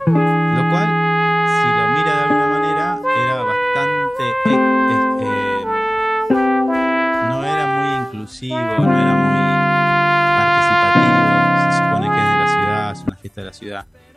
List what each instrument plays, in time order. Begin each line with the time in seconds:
Already playing: muted trumpet C#5
0.07 hollow-body jazz guitar E3
0.12 hollow-body jazz guitar D4, muted trumpet G#4
0.17 hollow-body jazz guitar G#4
2.30 hollow-body jazz guitar D4 G#4
3.03 muted trumpet C5
3.38 muted trumpet B4
4.15 muted trumpet C5
4.45 hollow-body jazz guitar A3
4.50 hollow-body jazz guitar C4 G4
5.22 muted trumpet B4
5.64 muted trumpet A4
6.30 hollow-body jazz guitar C4 G4 B4, muted trumpet G4
6.68 muted trumpet E4
7.43 muted trumpet G4
8.50 muted trumpet E4
8.78 hollow-body jazz guitar D3
8.83 hollow-body jazz guitar G3 C4, muted trumpet F4
8.89 hollow-body jazz guitar F4
10.95 hollow-body jazz guitar C#3 F3 B3 D#4
12.03 muted trumpet G#4